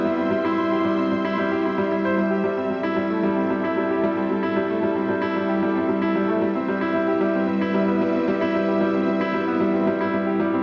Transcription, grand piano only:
X:1
M:4/4
L:1/16
Q:1/4=113
K:C
V:1 name="Grand piano"
G, C G, E G, G G, C G, E G, G E G, E c | G, G G, C G, E G, A, G, C G, E G, G G, C | G, E G, A, G, C G, E G, G G, C G, E G, A, | G, C G, E G, G G, C G, E G, B, G, C G, E |
G, G G, C G, E G, B, G, C G, E G, G G, C |]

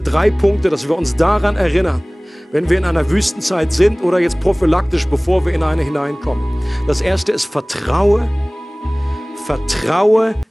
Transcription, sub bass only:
X:1
M:4/4
L:1/16
Q:"Swing 16ths" 1/4=92
K:C#m
V:1 name="Sub bass" clef=bass
C,,4 z2 B,,,4- B,,, D,, z4 | C,,4 z2 C,,2 z2 G,,,2 B,,,2 ^B,,,2 | C,,4 z2 B,,,4- B,,, D,, z4 | C,,4 z2 C,,2 z2 F,,,2 z3 ^B,,, |]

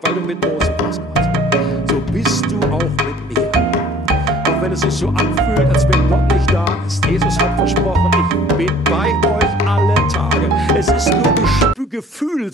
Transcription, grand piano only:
X:1
M:4/4
L:1/8
Q:1/4=164
K:Eb
V:1 name="Grand piano"
z2 d e3 f e | _d2 z6 | z2 e f3 g f | =e2 z3 f _d =d- |
d f g z4 a | [_f=f] g2 b c' z3 | z b f g2 b c' z | z a g f ^f =a c' _f' |]
V:2 name="Grand piano" clef=bass
[F,G,D]3 z [F,G,D] z3 | [C,_D,A,]4 [^C,G,=B,]3 z | z3 [F,B,C]3 z2 | [F,C=E]4 [F,=B,^D] z3 |
[F,B,DE]8 | z [G,A,CD] z3 [G,A,CD] z2 | [F,G,D]3 z4 z | [F,G,D]4 [_F,^F,C]3 z |]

